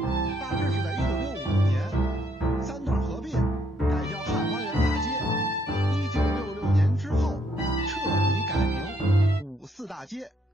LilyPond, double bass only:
\new Staff \with { instrumentName = "Double bass" } { \clef bass \time 4/4 \key c \major \tempo 4 = 127 c,8 r8 g,,8 r8 c,8 r8 g,,8 r8 | c,8 r8 c,8 r8 c,8 r8 c,8 r8 | d,8 r8 a,,8 r8 d,8 r8 a,,8 r8 | g,,8 r8 d,8 r8 g,,8 r8 d,8 bes,,8 |
c,8 r8 g,,8 r8 c,8 r8 g,,8 r8 | }